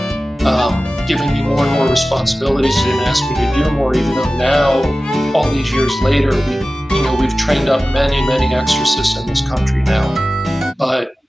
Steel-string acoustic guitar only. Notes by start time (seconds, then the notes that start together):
0.10 D3
0.39 D3 A3 D4 F#4
0.55 D4 F#4
0.69 F#2
0.98 B2
1.28 A2
1.57 E3 A3 C#4 E4
1.87 B2
2.17 A2
2.46 G2
2.75 D3 G3 B3 G4
2.92 B3 G4
3.06 D3
3.35 D3 G3 B3 G4
3.65 A2
3.94 E3 A3 C#4 E4
4.10 C#4 E4
4.23 E2
4.53 E3 A3 C#4 E4
4.70 C#4 E4
4.83 D3
5.13 D3 A3 D4 F#4
5.29 D4 F#4
5.43 B2
5.73 A2
6.01 G2
6.31 D3 G3 B3 G4
6.47 B3 G4
6.61 D3
6.90 D3 G3 B3 G4
7.06 B3 G4
7.19 A2
7.49 E3 G3 C#4 E4
7.65 C#4 E4
7.79 B2
8.09 C#3
8.38 D3
8.67 D3 A3 D4 F#4
8.84 D4 F#4
8.98 A2
9.27 C#3
9.57 C3
9.86 E3 G3 C4 E4
10.15 G2
10.45 E3 G3 C4 E4
10.61 C4 E4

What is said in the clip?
um, giving me more and more responsibilities and asked me to do more, even though now, all these years later, we, you know, we've trained up many, many exorcists in this country now. But